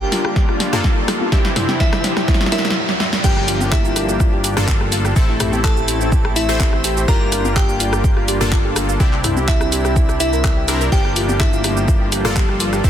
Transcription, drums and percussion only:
0.12 snare, open hi-hat
0.25 cross-stick
0.36 kick, snare
0.49 cross-stick
0.60 snare, open hi-hat
0.73 cross-stick, mid tom
0.84 kick, snare, high conga
1.08 cross-stick, snare, open hi-hat
1.21 high conga
1.32 kick, cross-stick, snare
1.45 snare
1.56 cross-stick, snare, mid tom, open hi-hat
1.69 snare, high conga
1.80 kick, snare
1.93 cross-stick, snare
2.04 snare, open hi-hat
2.17 cross-stick, snare
2.28 kick, snare
2.34 snare
2.41 cross-stick, snare
2.46 snare
2.52 snare, open hi-hat
2.58 snare
2.65 snare
2.70 snare
2.89 snare
3.00 snare
3.13 snare
3.24 kick, crash, shaker
3.37 cross-stick
3.48 open hi-hat, shaker
3.61 high conga, shaker
3.72 kick, cross-stick, clap, shaker
3.85 shaker
3.96 cross-stick, open hi-hat, shaker
4.09 shaker
4.20 kick, cross-stick, shaker
4.44 open hi-hat, shaker
4.57 cross-stick, mid tom, shaker
4.68 kick, clap, high conga, shaker
4.81 cross-stick
4.92 open hi-hat, shaker
5.05 cross-stick, shaker
5.16 kick, shaker
5.40 cross-stick, mid tom, open hi-hat, shaker
5.53 high conga, shaker
5.64 kick, cross-stick, clap, shaker
5.77 shaker
5.88 open hi-hat, shaker
6.01 shaker
6.12 kick, shaker
6.25 cross-stick
6.36 open hi-hat, shaker
6.49 cross-stick, shaker
6.60 kick, clap, high conga, shaker
6.73 cross-stick
6.84 open hi-hat, shaker
6.97 shaker
7.08 kick, cross-stick, shaker
7.32 cross-stick, open hi-hat, shaker
7.45 high conga, shaker
7.56 kick, cross-stick, clap, shaker
7.69 shaker
7.80 open hi-hat, shaker
7.93 cross-stick, shaker
8.04 kick, shaker
8.17 cross-stick
8.28 open hi-hat, shaker
8.41 cross-stick, mid tom, shaker
8.52 kick, clap, high conga, shaker
8.76 cross-stick, open hi-hat, shaker
8.89 shaker
9.00 kick, cross-stick, shaker
9.13 clap
9.24 cross-stick, mid tom, open hi-hat, shaker
9.37 high conga, shaker
9.48 kick, clap, shaker
9.61 cross-stick, shaker
9.72 open hi-hat, shaker
9.85 cross-stick, shaker
9.96 kick, shaker
10.09 cross-stick, shaker
10.20 open hi-hat, shaker
10.33 shaker
10.44 kick, cross-stick, clap, high conga, shaker
10.68 cross-stick, open hi-hat, shaker
10.81 shaker
10.92 kick, shaker
11.05 cross-stick
11.16 open hi-hat, shaker
11.29 high conga, shaker
11.40 kick, cross-stick, clap, shaker
11.53 shaker
11.64 cross-stick, open hi-hat, shaker
11.77 shaker
11.88 kick, cross-stick, shaker
12.12 open hi-hat, shaker
12.25 cross-stick, mid tom, shaker
12.36 kick, clap, high conga, shaker
12.49 cross-stick
12.60 open hi-hat, shaker
12.73 cross-stick, shaker
12.84 kick, shaker

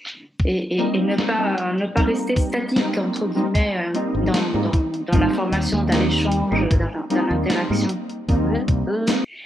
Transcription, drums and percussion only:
0.39 kick, closed hi-hat
0.79 closed hi-hat
1.18 snare, closed hi-hat
1.58 closed hi-hat
1.78 closed hi-hat
1.97 kick, closed hi-hat
2.37 kick, closed hi-hat
2.76 snare, closed hi-hat
3.16 closed hi-hat
3.55 kick, closed hi-hat
3.95 closed hi-hat
4.34 snare, closed hi-hat
4.73 kick, closed hi-hat
4.94 closed hi-hat
5.13 kick, closed hi-hat
5.33 snare
5.53 closed hi-hat
5.92 snare, closed hi-hat
6.31 closed hi-hat
6.71 kick, closed hi-hat
7.10 closed hi-hat
7.50 snare, closed hi-hat
7.89 closed hi-hat
8.09 closed hi-hat
8.29 kick, closed hi-hat
8.68 kick, closed hi-hat
9.08 snare, closed hi-hat

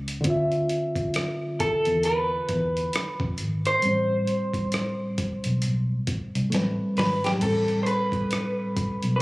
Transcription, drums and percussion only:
0.08 closed hi-hat
0.24 kick, closed hi-hat
0.52 closed hi-hat
0.69 closed hi-hat
0.96 kick, closed hi-hat
1.14 cross-stick, closed hi-hat
1.60 kick, closed hi-hat
1.85 closed hi-hat
2.03 closed hi-hat
2.49 kick, closed hi-hat
2.77 closed hi-hat
2.93 cross-stick, closed hi-hat
3.20 kick
3.38 closed hi-hat
3.65 closed hi-hat
3.82 closed hi-hat
4.27 closed hi-hat
4.54 kick, closed hi-hat
4.72 cross-stick, closed hi-hat
5.18 kick, closed hi-hat
5.44 closed hi-hat
5.62 closed hi-hat
6.07 kick, closed hi-hat
6.35 closed hi-hat
6.52 snare, closed hi-hat
6.97 snare, open hi-hat
7.24 snare, closed hi-hat
7.41 kick, closed hi-hat, crash
7.68 closed hi-hat
7.86 closed hi-hat
8.12 kick, closed hi-hat
8.31 cross-stick, closed hi-hat
8.77 kick, closed hi-hat
9.03 closed hi-hat

